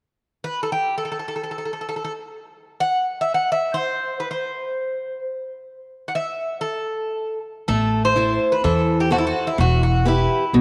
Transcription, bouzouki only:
0.44 0.62 B4 medium
0.63 0.72 A4 medium
0.72 0.97 G4 medium
0.98 1.04 A4 medium
1.05 1.10 A4 soft
1.12 1.18 A4 soft
1.19 1.27 A4 soft
1.28 1.35 A4 medium
1.36 1.42 A4 soft
1.43 1.50 A4 soft
1.51 1.57 A4 soft
1.58 1.64 A4 soft
1.65 1.72 A4 soft
1.73 1.80 A4 soft
1.81 1.87 A4 soft
1.89 1.95 A4 medium
1.96 2.03 A4 soft
2.05 2.12 A4 medium
2.80 3.18 F#5 medium
3.21 3.34 E5 medium
3.34 3.51 F#5 medium
3.52 3.75 E5 medium
3.74 4.20 C5 medium
4.20 4.30 B4 medium
4.31 5.19 C5 medium
6.08 6.15 F#5 medium
6.15 6.61 E5 medium
6.61 7.38 A4 medium
7.68 8.02 A4 medium
8.05 8.49 C5 medium
8.52 8.63 B4 medium
8.64 9.00 A4 medium
9.00 9.11 G4 medium
9.12 9.18 F#4 medium
9.18 9.25 E4 medium
9.27 9.46 F#4 medium
9.47 9.58 E4 medium
9.61 9.82 F#4 medium
9.83 10.05 F#4 medium
10.08 10.61 E4 medium

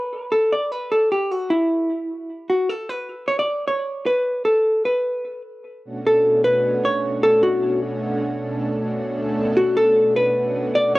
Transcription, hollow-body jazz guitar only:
0.00 0.34 B4 medium
0.32 0.52 A4 medium
0.52 0.72 D5 medium
0.72 0.92 B4 medium
0.92 1.11 A4 medium
1.12 1.31 G4 medium
1.31 1.52 F#4 medium
1.50 2.52 E4 medium
2.50 2.69 F#4 medium
2.69 2.89 A4 medium
2.89 3.30 B4 medium
3.28 3.39 C#5 medium
3.39 3.67 D5 medium
3.68 4.09 C#5 medium
4.06 4.45 B4 medium
4.45 4.83 A4 medium
4.85 5.41 B4 medium
6.06 6.44 A4 medium
6.44 6.85 B4 medium
6.85 7.25 C#5 medium
7.23 7.42 A4 medium
7.43 7.79 F#4 medium
9.57 9.76 F#4 medium
9.77 10.16 A4 medium
10.16 10.78 B4 medium
10.75 10.94 D5 medium

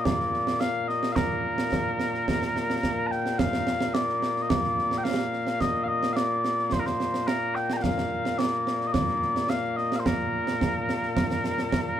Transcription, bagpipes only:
0.00 11.99 A#2 medium
0.00 11.99 A#3 medium
0.04 0.60 D5 medium
0.60 0.88 F5 loud
0.88 1.12 D#5 medium
1.12 3.07 A#4 medium
1.12 1.16 F5 medium
3.07 3.11 A#5 medium
3.11 3.39 G5 medium
3.39 3.94 F5 loud
3.94 4.42 D5 medium
4.42 4.49 D#5 medium
4.49 4.98 D5 loud
4.98 5.04 G5 medium
5.04 5.60 F5 medium
5.60 5.84 D#5 medium
5.84 5.88 F5 medium
5.88 6.13 D#5 medium
6.13 6.73 D5 loud
6.13 6.16 F5 loud
6.73 6.80 C5 medium
6.80 6.86 A#4 medium
6.86 7.27 C5 medium
7.27 7.55 A#4 medium
7.55 7.73 G5 medium
7.73 7.82 G5 medium
7.73 7.77 A#5 medium
7.82 8.38 F5 medium
8.38 8.87 D5 medium
8.87 8.92 D#5 medium
8.92 9.50 D5 medium
9.50 9.76 F5 medium
9.76 9.96 D#5 medium
9.96 10.06 C5 medium
9.96 9.99 F5 medium
10.06 11.99 A#4 medium

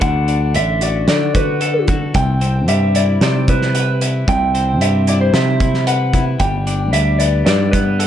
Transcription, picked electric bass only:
0.01 0.57 D2 medium
0.55 1.05 A1 medium
1.08 2.11 D3 medium
2.15 2.68 C2 medium
2.68 3.17 G2 medium
3.21 4.24 C3 medium
4.28 4.80 C2 medium
4.80 5.30 G2 medium
5.33 6.36 C3 medium
6.40 6.93 G1 medium
6.93 7.43 D2 medium
7.46 8.06 G2 medium

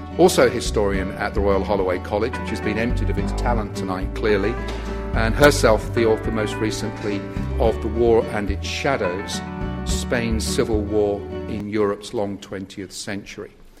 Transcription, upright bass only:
0.00 0.62 E2 medium
0.66 0.92 C2 medium
0.94 1.33 D2 medium
1.37 1.75 D2 medium
1.78 2.86 E2 medium
2.90 3.16 F#1 medium
3.18 3.56 G1 loud
3.60 3.98 A1 medium
4.02 5.09 A1 medium
5.13 5.39 F#1 loud
5.41 5.80 G1 medium
5.83 6.22 G1 medium
6.25 7.33 A1 medium
7.36 7.62 C2 loud
7.64 8.03 D2 medium
8.06 8.45 E2 medium
8.48 9.57 E2 medium
9.61 9.87 C2 medium
9.89 10.28 D2 loud
10.31 10.69 D2 medium
10.73 11.60 E2 medium

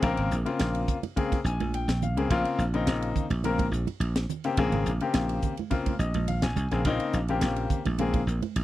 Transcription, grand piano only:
0.02 0.33 C#3 loud
0.02 0.33 A#3 medium
0.02 0.33 C4 medium
0.02 0.33 A#4 loud
0.45 0.96 C#3 medium
0.45 0.96 A#3 medium
0.45 0.96 C4 medium
0.45 0.96 F4 medium
1.16 1.37 C#3 medium
1.16 1.37 A#3 medium
1.16 1.37 C4 medium
1.16 1.38 G#4 medium
1.46 1.53 C4 soft
1.46 1.53 D#4 soft
1.46 1.72 G#5 medium
1.75 2.01 G5 medium
2.03 2.29 F5 medium
2.17 2.27 C#3 medium
2.17 2.27 A#3 medium
2.17 2.27 C4 medium
2.17 2.27 G#4 medium
2.30 2.61 C#3 loud
2.30 2.61 A#3 loud
2.30 2.61 C4 medium
2.30 2.61 F4 loud
2.73 3.23 C#3 medium
2.73 3.24 A#3 medium
2.73 3.24 C4 medium
2.73 3.24 D#4 medium
3.44 3.65 C#3 medium
3.44 3.65 A#3 medium
3.44 3.65 C4 medium
3.44 3.65 A#4 medium
3.73 3.80 C4 soft
3.73 3.81 G#4 soft
4.45 4.54 C#3 medium
4.45 4.54 A#3 medium
4.45 4.54 C4 medium
4.45 4.55 G4 medium
4.58 4.88 C#3 loud
4.58 4.88 A#3 medium
4.58 4.88 C4 medium
4.58 4.89 G#4 loud
5.01 5.51 C#3 medium
5.01 5.51 A#3 medium
5.01 5.51 C4 medium
5.01 5.51 G4 medium
5.70 5.92 C#3 medium
5.70 5.92 A#3 medium
5.70 5.92 C4 medium
5.70 5.92 F4 medium
5.99 6.07 C4 soft
5.99 6.07 G4 soft
5.99 6.26 D#5 medium
6.28 6.42 F5 medium
6.44 6.83 G#5 medium
6.71 6.81 C#3 medium
6.71 6.81 A#3 medium
6.71 6.81 C4 medium
6.71 6.82 G#4 medium
6.85 7.16 C#3 medium
6.85 7.16 A#3 medium
6.85 7.16 C4 medium
6.85 7.16 D#4 loud
7.29 7.79 C#3 medium
7.29 7.79 A#3 medium
7.29 7.79 C4 medium
7.29 7.79 G4 medium
7.99 8.20 C#3 medium
7.99 8.20 A#3 medium
7.99 8.20 C4 medium
7.99 8.20 G#4 medium
8.27 8.35 C4 soft
8.27 8.35 A#4 soft

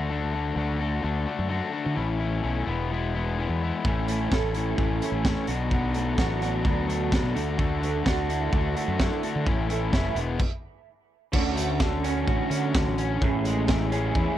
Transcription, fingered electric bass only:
0.00 0.52 D2 medium
0.56 0.99 D2 medium
1.04 1.25 D2 medium
1.39 1.60 F#2 medium
1.86 1.96 D3 medium
1.97 2.40 A1 medium
2.44 2.65 B1 medium
2.67 3.45 E1 medium
3.49 3.71 E2 medium
3.85 4.28 A1 medium
4.32 4.75 A1 medium
4.78 5.00 A1 medium
5.12 5.34 A1 medium
5.48 6.15 B1 medium
6.18 6.61 A1 medium
6.65 7.20 D2 medium
7.23 7.34 B2 medium
7.35 8.02 D2 medium
8.06 8.49 D2 medium
8.53 8.74 D2 medium
8.88 9.10 F#2 loud
9.36 9.46 D3 medium
9.47 9.90 A1 medium
9.93 10.15 F#1 medium
10.15 10.38 E1 loud
11.34 12.24 D2 loud
12.28 12.39 A1 loud
12.50 12.72 D3 medium
12.75 12.85 D2 medium
12.87 13.19 A1 medium
13.21 14.11 A1 loud
14.15 14.26 E2 medium

